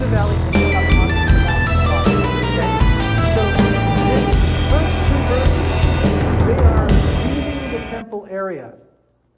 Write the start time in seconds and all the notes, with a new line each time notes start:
Already playing: A1 E4 G4 B4
0.15 E1, open hi-hat
0.53 E1 D6, snare, open hi-hat
0.72 B5
0.90 E2 D6, kick, open hi-hat
1.10 A5
1.28 E1 B3 E4 G4 B4 G5, kick, open hi-hat
1.48 A5
1.67 E1 E5, open hi-hat
1.86 D5
2.05 B1 E5, snare, open hi-hat
2.24 B4
2.43 A#4, open hi-hat
2.62 A4
2.80 A1 B4, kick, open hi-hat
3.00 G4
3.18 E1 E4, open hi-hat
3.37 G4
3.56 A1 G4, snare, open hi-hat
3.95 B1, snare
4.16 snare
4.33 E1 D4 F#4 G4 B4, kick, crash
4.70 kick, crash
4.90 crash
5.08 kick, crash
5.27 crash
5.46 kick, crash
5.65 crash
5.83 kick, crash
6.04 snare
6.21 high tom
6.40 mid tom
6.58 mid tom
6.77 floor tom
6.89 E1 D4 F#4 G4 B4, kick, snare, crash